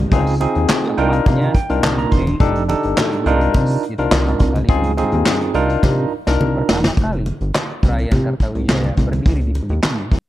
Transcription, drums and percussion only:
0.11 kick loud
0.11 closed hi-hat loud
0.11 muted conga soft
0.27 closed hi-hat medium
0.40 closed hi-hat medium
0.40 muted conga soft
0.55 closed hi-hat soft
0.69 snare loud
0.69 clap medium
0.69 high conga medium
0.84 closed hi-hat soft
0.97 closed hi-hat medium
1.12 closed hi-hat soft
1.26 kick loud
1.26 closed hi-hat medium
1.26 muted conga medium
1.26 low conga medium
1.41 closed hi-hat soft
1.54 kick medium
1.54 closed hi-hat medium
1.69 closed hi-hat medium
1.83 snare loud
1.83 clap loud
1.83 high conga medium
1.98 closed hi-hat medium
2.11 kick medium
2.11 closed hi-hat medium
2.27 closed hi-hat medium
2.27 high conga medium
2.40 kick loud
2.40 closed hi-hat medium
2.55 closed hi-hat medium
2.69 closed hi-hat medium
2.69 muted conga medium
2.83 closed hi-hat medium
2.97 snare loud
2.97 clap loud
2.97 high conga medium
3.12 closed hi-hat medium
3.26 closed hi-hat medium
3.41 closed hi-hat soft
3.54 kick loud
3.54 closed hi-hat loud
3.54 muted conga medium
3.70 closed hi-hat soft
3.83 closed hi-hat medium
3.98 closed hi-hat soft
4.11 snare loud
4.11 clap loud
4.11 high conga medium
4.27 closed hi-hat medium
4.39 kick medium
4.39 closed hi-hat medium
4.55 closed hi-hat medium
4.55 high conga medium
4.68 kick loud
4.68 closed hi-hat medium
4.83 closed hi-hat medium
4.97 closed hi-hat medium
4.97 muted conga medium
5.12 closed hi-hat soft
5.26 snare loud
5.26 clap medium
5.26 high conga medium
5.40 closed hi-hat soft
5.54 closed hi-hat medium
5.69 closed hi-hat medium
5.83 kick loud
5.83 snare medium
5.83 muted conga medium
5.83 low conga medium
6.27 snare medium
6.41 high conga medium
6.69 snare loud
6.84 snare medium
6.84 high conga medium
6.97 kick loud
6.97 closed hi-hat medium
6.97 muted conga soft
7.12 closed hi-hat soft
7.26 closed hi-hat medium
7.26 muted conga soft
7.41 closed hi-hat soft
7.55 snare loud
7.55 clap medium
7.55 high conga medium
7.69 closed hi-hat soft
7.83 kick medium
7.83 closed hi-hat medium
7.98 closed hi-hat soft
8.11 kick loud
8.11 closed hi-hat medium
8.11 muted conga medium
8.11 low conga medium
8.40 kick medium
8.40 closed hi-hat medium
8.55 closed hi-hat soft
8.68 snare loud
8.68 clap medium
8.68 high conga medium
8.84 high conga soft
8.97 kick medium
8.97 closed hi-hat medium
9.13 closed hi-hat soft
9.13 high conga medium
9.26 kick loud
9.26 closed hi-hat medium
9.41 closed hi-hat soft
9.54 closed hi-hat medium
9.54 muted conga soft
9.69 closed hi-hat soft
9.83 snare loud
9.83 clap medium
9.83 high conga medium
9.98 closed hi-hat soft
10.12 kick medium
10.12 closed hi-hat medium

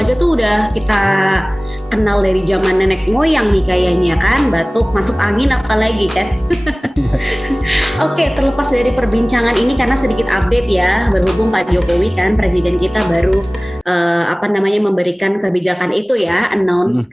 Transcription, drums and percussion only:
0.05 kick loud
0.05 closed hi-hat medium
0.49 closed hi-hat medium
0.70 kick medium
0.70 closed hi-hat soft
0.76 closed hi-hat medium
0.81 closed hi-hat medium
0.86 closed hi-hat medium
0.92 clap loud
0.92 closed hi-hat medium
1.35 kick medium
1.35 closed hi-hat medium
1.78 closed hi-hat medium
2.00 kick medium
2.21 closed hi-hat medium
2.43 closed hi-hat soft
2.48 closed hi-hat medium
2.54 closed hi-hat medium
2.59 closed hi-hat medium
2.64 clap loud
2.64 closed hi-hat medium
2.86 kick medium
3.08 closed hi-hat medium
3.51 kick loud
3.51 closed hi-hat medium
3.94 closed hi-hat medium
4.16 kick medium
4.16 closed hi-hat soft
4.21 closed hi-hat medium
4.26 closed hi-hat medium
4.32 closed hi-hat medium
4.37 clap loud
4.37 closed hi-hat medium
4.80 kick medium
4.80 closed hi-hat medium
5.24 closed hi-hat medium
5.45 kick medium
5.67 closed hi-hat medium
5.88 closed hi-hat soft
5.88 open hi-hat medium
5.95 closed hi-hat soft
6.03 closed hi-hat medium
6.10 clap loud
6.10 closed hi-hat medium
6.17 closed hi-hat medium
6.24 closed hi-hat medium
6.31 kick medium
6.53 kick loud
6.53 snare medium
6.96 kick loud
6.96 closed hi-hat medium
6.96 crash loud
7.39 closed hi-hat medium
7.61 kick loud
7.61 closed hi-hat soft
7.66 closed hi-hat medium
7.72 closed hi-hat medium
7.77 closed hi-hat medium
7.82 clap loud
7.82 closed hi-hat medium
8.26 kick loud
8.26 closed hi-hat medium
8.36 cross-stick loud
8.69 closed hi-hat medium
8.90 kick medium
9.12 closed hi-hat medium
9.34 closed hi-hat soft
9.39 closed hi-hat medium
9.44 closed hi-hat medium
9.50 closed hi-hat medium
9.55 clap loud
9.55 closed hi-hat medium
9.77 kick medium
9.88 cross-stick loud
9.98 closed hi-hat medium
10.41 kick loud
10.41 closed hi-hat medium
10.85 closed hi-hat medium
11.06 kick loud
11.06 closed hi-hat soft
11.12 closed hi-hat medium
11.17 closed hi-hat medium
11.22 closed hi-hat medium
11.28 clap loud
11.28 closed hi-hat medium
11.71 kick medium
11.71 closed hi-hat medium
11.82 cross-stick loud
12.14 closed hi-hat medium
12.36 kick medium
12.57 closed hi-hat medium
12.79 closed hi-hat soft
12.79 open hi-hat medium
12.86 closed hi-hat medium
12.93 closed hi-hat medium
13.00 clap loud
13.00 closed hi-hat medium
13.08 closed hi-hat medium
13.15 closed hi-hat medium
13.22 kick medium
13.33 cross-stick loud
13.44 closed hi-hat medium
13.54 cross-stick loud

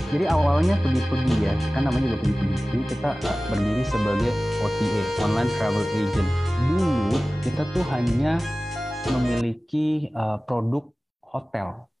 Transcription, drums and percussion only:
0.30 kick medium
0.30 closed hi-hat medium
0.63 closed hi-hat medium
0.95 closed hi-hat soft
1.27 snare medium
1.27 closed hi-hat medium
1.60 closed hi-hat soft
1.92 kick medium
1.92 closed hi-hat soft
2.24 kick medium
2.24 closed hi-hat medium
2.57 closed hi-hat soft
2.89 closed hi-hat soft
3.21 snare medium
3.21 closed hi-hat medium
3.54 closed hi-hat soft
3.87 kick medium
3.87 closed hi-hat soft
4.19 kick medium
4.19 closed hi-hat medium
4.52 closed hi-hat medium
4.84 closed hi-hat soft
5.16 snare medium
5.16 closed hi-hat medium
5.49 closed hi-hat soft
5.80 closed hi-hat soft
6.13 kick medium
6.13 closed hi-hat medium
6.45 closed hi-hat soft
6.78 closed hi-hat medium
7.10 snare medium
7.10 closed hi-hat medium
7.42 closed hi-hat medium
7.75 kick medium
7.75 snare soft
7.75 closed hi-hat medium
8.07 kick medium
8.07 closed hi-hat medium
8.39 closed hi-hat medium
8.71 closed hi-hat soft
9.04 snare medium
9.04 closed hi-hat medium
9.37 closed hi-hat soft

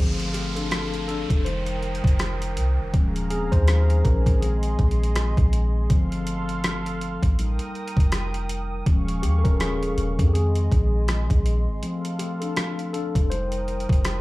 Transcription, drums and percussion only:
0.20 closed hi-hat soft
0.34 closed hi-hat medium
0.56 closed hi-hat soft
0.71 cross-stick loud
0.71 closed hi-hat medium
0.94 closed hi-hat soft
1.09 closed hi-hat soft
1.30 kick medium
1.30 closed hi-hat medium
1.46 closed hi-hat medium
1.66 closed hi-hat soft
1.83 closed hi-hat soft
1.95 closed hi-hat soft
2.04 kick medium
2.04 closed hi-hat medium
2.19 cross-stick loud
2.19 closed hi-hat medium
2.42 closed hi-hat medium
2.57 closed hi-hat medium
2.94 kick loud
2.94 closed hi-hat medium
3.16 closed hi-hat soft
3.30 closed hi-hat medium
3.52 kick medium
3.52 closed hi-hat soft
3.68 cross-stick loud
3.68 closed hi-hat medium
3.90 closed hi-hat soft
4.05 kick medium
4.05 closed hi-hat soft
4.26 kick medium
4.26 closed hi-hat medium
4.42 closed hi-hat medium
4.63 closed hi-hat soft
4.79 kick medium
4.79 closed hi-hat soft
4.91 closed hi-hat soft
5.03 closed hi-hat medium
5.15 cross-stick loud
5.15 closed hi-hat medium
5.37 kick loud
5.37 closed hi-hat soft
5.53 closed hi-hat medium
5.90 kick loud
5.90 closed hi-hat medium
6.12 closed hi-hat soft
6.27 closed hi-hat medium
6.49 closed hi-hat soft
6.64 cross-stick loud
6.64 closed hi-hat medium
6.86 closed hi-hat soft
7.01 closed hi-hat soft
7.23 kick medium
7.23 closed hi-hat medium
7.39 closed hi-hat medium
7.59 closed hi-hat soft
7.75 closed hi-hat soft
7.88 closed hi-hat soft
7.97 kick medium
7.97 closed hi-hat soft
8.12 cross-stick loud
8.12 closed hi-hat medium
8.34 closed hi-hat medium
8.49 closed hi-hat medium
8.86 kick loud
8.86 closed hi-hat medium
9.08 closed hi-hat soft
9.23 closed hi-hat medium
9.45 kick medium
9.45 closed hi-hat soft
9.60 cross-stick loud
9.60 closed hi-hat medium
9.83 closed hi-hat soft
9.98 closed hi-hat soft
10.19 kick medium
10.19 closed hi-hat medium
10.35 closed hi-hat medium
10.55 closed hi-hat soft
10.72 kick medium
10.72 closed hi-hat soft
11.08 cross-stick loud
11.08 closed hi-hat medium
11.30 kick loud
11.30 closed hi-hat soft
11.46 closed hi-hat medium
11.83 closed hi-hat medium
12.05 closed hi-hat medium
12.19 closed hi-hat medium
12.42 closed hi-hat soft
12.57 cross-stick loud
12.57 closed hi-hat medium
12.79 closed hi-hat soft
12.94 closed hi-hat soft
13.15 kick medium
13.15 closed hi-hat medium
13.32 closed hi-hat medium
13.52 closed hi-hat soft
13.68 closed hi-hat soft
13.80 closed hi-hat soft
13.89 kick medium
13.89 closed hi-hat soft
14.05 cross-stick loud
14.05 closed hi-hat medium

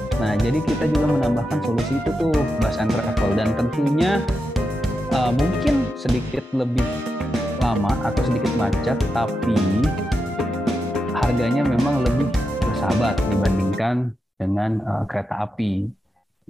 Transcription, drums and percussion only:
0.12 kick loud
0.12 closed hi-hat medium
0.26 closed hi-hat medium
0.40 kick medium
0.40 closed hi-hat medium
0.54 closed hi-hat soft
0.68 snare loud
0.82 closed hi-hat soft
0.95 kick medium
0.95 closed hi-hat medium
1.09 closed hi-hat soft
1.23 closed hi-hat medium
1.37 closed hi-hat soft
1.51 closed hi-hat medium
1.65 closed hi-hat soft
1.78 snare loud
1.92 closed hi-hat medium
2.06 open hi-hat medium
2.20 closed hi-hat soft
2.34 kick loud
2.34 closed hi-hat loud
2.48 closed hi-hat medium
2.62 kick medium
2.62 closed hi-hat medium
2.76 closed hi-hat soft
2.89 snare loud
3.04 closed hi-hat soft
3.17 kick medium
3.17 closed hi-hat medium
3.31 closed hi-hat soft
3.46 closed hi-hat medium
3.59 closed hi-hat soft
3.73 closed hi-hat medium
3.87 closed hi-hat medium
4.01 snare loud
4.15 closed hi-hat medium
4.28 kick medium
4.28 open hi-hat medium
4.42 closed hi-hat soft
4.56 kick loud
4.56 closed hi-hat medium
4.70 closed hi-hat medium
4.84 kick medium
4.84 closed hi-hat medium
4.98 closed hi-hat soft
5.11 snare loud
5.25 closed hi-hat medium
5.39 kick medium
5.39 closed hi-hat medium
5.53 closed hi-hat soft
5.67 kick loud
5.67 snare loud
5.67 crash medium
6.09 kick loud
6.09 snare loud
6.09 crash medium
6.78 kick loud
6.78 crash medium
6.92 closed hi-hat medium
7.06 closed hi-hat medium
7.20 closed hi-hat soft
7.34 snare loud
7.48 closed hi-hat medium
7.61 kick medium
7.61 closed hi-hat medium
7.76 closed hi-hat soft
7.89 kick medium
7.89 closed hi-hat medium
8.03 closed hi-hat soft
8.17 kick medium
8.17 closed hi-hat medium
8.31 closed hi-hat medium
8.45 snare loud
8.59 closed hi-hat medium
8.73 kick medium
8.73 closed hi-hat medium
8.87 closed hi-hat soft
9.01 kick loud
9.01 closed hi-hat loud
9.15 closed hi-hat medium
9.28 closed hi-hat medium
9.43 closed hi-hat soft
9.56 snare loud
9.70 closed hi-hat medium
9.84 kick medium
9.84 closed hi-hat medium
9.98 closed hi-hat soft
10.12 kick medium
10.12 closed hi-hat medium
10.26 closed hi-hat soft
10.40 closed hi-hat medium
10.53 closed hi-hat medium
10.67 snare loud
10.81 closed hi-hat medium
10.95 closed hi-hat medium
11.09 closed hi-hat soft
11.23 kick loud
11.23 closed hi-hat loud
11.37 closed hi-hat medium
11.51 closed hi-hat medium
11.65 closed hi-hat soft
11.79 snare loud
11.93 closed hi-hat medium
12.06 kick medium
12.06 closed hi-hat medium
12.20 closed hi-hat soft
12.34 kick medium
12.34 closed hi-hat medium
12.48 closed hi-hat soft
12.62 kick loud
12.62 closed hi-hat medium
12.76 closed hi-hat medium
12.90 snare loud
13.04 closed hi-hat medium
13.18 kick medium
13.18 closed hi-hat medium
13.32 closed hi-hat soft
13.45 kick loud
13.45 closed hi-hat medium
13.60 closed hi-hat medium
13.73 closed hi-hat medium

